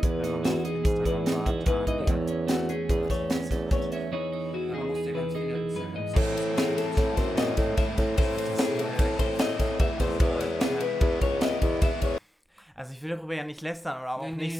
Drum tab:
CC |----------|----------|----------|x---------|
RD |----------|----------|----------|-xxxxxxxxx|
HH |xxxxxxxxxx|xxxxxxxxxx|----------|----------|
SD |-oo---o---|--o---ooo-|----------|--oooooooo|
BD |o---oo-ooo|o---oo-oo-|----------|o---oo-ooo|

CC |----------|----------|
RD |xxxxxxxxxx|xxxxxxxxxx|
HH |----------|----------|
SD |--o-o-oo-o|-oo---o-o-|
BD |o---oo-ooo|o---oo-ooo|